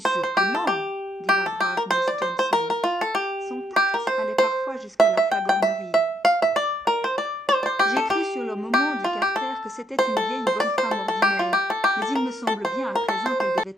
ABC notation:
X:1
M:4/4
L:1/16
Q:"Swing" 1/4=194
K:Gdor
V:1 name="Five-string banjo"
c2 c2 G2 A2 G8 | G2 A2 G2 B2 c2 d2 c2 c2 | B2 B2 F2 A2 G8 | G2 B2 c4 c6 z2 |
e2 e2 g2 g2 e4 e4 | f2 e2 d4 B2 c2 d4 | c3/2 d/2 c2 G2 A2 G8 | G4 F2 G2 A6 z2 |
c2 A4 c2 d2 c2 A2 A2 | G2 F2 G2 A2 G2 A2 B4 | A2 c4 B2 A2 c2 c2 A2 |]